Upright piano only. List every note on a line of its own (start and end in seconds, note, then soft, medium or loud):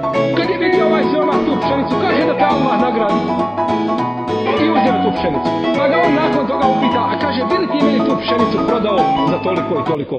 0.03 0.09 E5 loud
0.03 0.10 A5 loud
0.03 0.10 C#6 loud
0.14 0.26 E5 medium
0.14 0.26 A5 medium
0.14 0.26 C#6 loud
0.33 0.39 E5 medium
0.33 0.40 A5 medium
0.33 0.40 C#6 medium
0.44 0.55 D#5 medium
0.44 0.55 F#5 medium
0.44 0.56 B5 loud
0.62 0.69 D#5 medium
0.62 0.69 F#5 medium
0.62 0.69 B5 medium
0.73 0.84 D#5 medium
0.73 0.84 F#5 medium
0.73 0.85 B5 medium
0.92 0.98 D#5 medium
0.92 0.99 F#5 medium
0.92 0.99 G#5 medium
1.02 1.14 D#5 medium
1.02 1.14 F#5 medium
1.02 1.14 B5 loud
1.21 1.28 D#5 loud
1.21 1.28 F#5 loud
1.21 1.28 B5 loud
1.32 1.43 D#5 loud
1.32 1.43 F#5 medium
1.32 1.44 C#6 loud
1.51 1.57 D#5 medium
1.51 1.57 F#5 medium
1.51 1.58 B5 loud
1.62 1.73 E5 loud
1.62 1.73 G#5 loud
1.62 1.73 B5 loud
1.81 1.87 E5 medium
1.81 1.88 G#5 medium
1.81 1.88 B5 loud
1.92 2.03 E5 medium
1.92 2.03 G#5 medium
1.92 2.03 C#6 loud
2.10 2.16 E5 medium
2.10 2.17 G#5 medium
2.10 2.17 C#6 medium
2.21 2.32 E5 medium
2.21 2.32 G#5 medium
2.21 2.33 B5 medium
2.39 2.46 E5 loud
2.39 2.46 G#5 medium
2.39 2.46 B5 loud
2.49 2.61 E5 medium
2.49 2.62 G#5 medium
2.49 2.62 C#6 loud
2.69 2.75 E5 medium
2.69 2.76 G#5 medium
2.69 2.76 C#6 medium
2.78 2.90 E5 medium
2.78 2.91 G#5 medium
2.78 2.91 C#6 loud
2.98 3.05 E5 medium
2.98 3.05 G#5 medium
2.98 3.05 C#6 loud
3.09 3.20 E5 medium
3.09 3.20 G#5 medium
3.09 3.21 C#6 loud
3.28 3.34 E5 loud
3.28 3.35 G#5 medium
3.28 3.35 B5 loud
3.39 3.50 E5 loud
3.39 3.50 G#5 medium
3.39 3.50 C#6 loud
3.57 3.64 E5 loud
3.57 3.64 G#5 loud
3.57 3.64 B5 loud
3.69 3.80 E5 loud
3.69 3.80 G#5 loud
3.69 3.80 B5 loud
3.88 3.94 E5 medium
3.88 3.94 G#5 medium
3.88 3.94 C#6 loud
3.98 4.09 D#5 loud
3.98 4.09 F#5 loud
3.98 4.09 B5 loud
4.17 4.23 D#5 medium
4.17 4.23 F#5 medium
4.17 4.23 B5 medium
4.28 4.39 D#5 loud
4.28 4.39 F#5 medium
4.28 4.40 B5 loud
4.46 4.52 D#5 medium
4.46 4.53 F#5 medium
4.46 4.53 B5 medium
4.57 4.68 D#5 medium
4.57 4.69 F#5 medium
4.57 4.69 B5 medium
4.75 4.82 D#5 loud
4.75 4.82 F#5 medium
4.75 4.82 B5 loud
4.87 4.98 D#5 medium
4.87 4.98 F#5 medium
4.87 4.98 C#6 loud
5.05 5.12 D#5 medium
5.05 5.12 F#5 medium
5.05 5.12 A5 medium
5.15 5.27 E5 medium
5.15 5.27 G#5 medium
5.15 5.27 B5 loud
5.33 5.40 E5 medium
5.33 5.41 G#5 medium
5.33 5.41 B5 loud
5.45 5.56 E5 loud
5.45 5.56 G#5 medium
5.45 5.56 B5 loud
5.63 5.70 E5 medium
5.63 5.70 G#5 medium
5.63 5.70 C#6 medium
5.74 5.85 E5 medium
5.74 5.86 G#5 medium
5.74 5.86 B5 medium
5.93 5.99 E5 loud
5.93 5.99 G#5 medium
5.93 6.00 B5 loud
6.03 6.15 E5 medium
6.03 6.15 G#5 medium
6.03 6.15 B5 loud
6.22 6.29 E5 medium
6.22 6.29 G#5 medium
6.22 6.29 B5 medium
6.33 6.44 E5 medium
6.33 6.45 G#5 medium
6.33 6.45 B5 loud
6.52 6.58 E5 medium
6.52 6.59 G#5 medium
6.52 6.59 B5 loud
6.62 6.74 E5 medium
6.62 6.74 G#5 medium
6.62 6.74 B5 medium
6.82 6.88 E5 medium
6.82 6.88 G#5 medium
6.82 6.88 C#6 medium
6.92 7.04 E5 medium
6.92 7.04 G#5 medium
6.92 7.04 B5 medium
7.11 7.17 E5 medium
7.11 7.17 G#5 medium
7.11 7.18 B5 loud
7.21 7.33 E5 medium
7.21 7.33 G#5 medium
7.21 7.33 B5 medium
7.41 7.47 E5 medium
7.41 7.47 G#5 medium
7.41 7.47 C#6 loud
7.51 7.62 E5 loud
7.51 7.62 A5 loud
7.51 7.62 C#6 loud
7.70 7.76 E5 medium
7.70 7.76 A5 medium
7.70 7.76 B5 loud
7.80 7.92 E5 medium
7.80 7.92 A5 medium
7.80 7.92 C#6 loud
7.99 8.05 E5 medium
7.99 8.06 A5 medium
7.99 8.06 D#6 loud
8.09 8.21 E5 loud
8.09 8.21 A5 medium
8.09 8.21 C#6 loud
8.28 8.34 E5 loud
8.28 8.35 A5 loud
8.28 8.35 C#6 loud
8.38 8.50 E5 loud
8.38 8.50 A5 loud
8.38 8.50 C#6 loud
8.57 8.64 E5 medium
8.57 8.64 A5 medium
8.57 8.64 D#6 loud
8.68 8.79 E5 loud
8.68 8.80 A5 loud
8.68 8.80 E6 loud
8.88 8.94 E5 medium
8.88 8.94 A5 medium
8.88 8.94 C#6 loud
8.98 9.10 E5 medium
8.98 9.10 A5 medium
8.98 9.10 C#6 medium
9.18 9.24 E5 medium
9.18 9.24 A5 medium
9.18 9.24 C#6 medium
9.28 9.39 E5 medium
9.28 9.39 A5 medium
9.28 9.39 D#6 medium
9.46 9.53 E5 medium
9.46 9.53 A5 medium
9.46 9.53 D#6 loud
9.56 9.68 E5 medium
9.56 9.68 A5 medium
9.56 9.68 D#6 loud
9.75 9.82 E5 medium
9.75 9.82 A5 medium
9.75 9.82 C#6 loud
9.85 9.95 D#5 loud
9.85 9.95 F#5 loud
9.85 9.95 B5 loud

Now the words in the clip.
Kad je vidio ovaj siromah tu pšenicu, kaže da te Allah nagradi. I uzeo tu pšenicu. Pa ga on nakon toga upita, a kaže, bi li ti meni tu pšenicu prodao za toliko i toliko?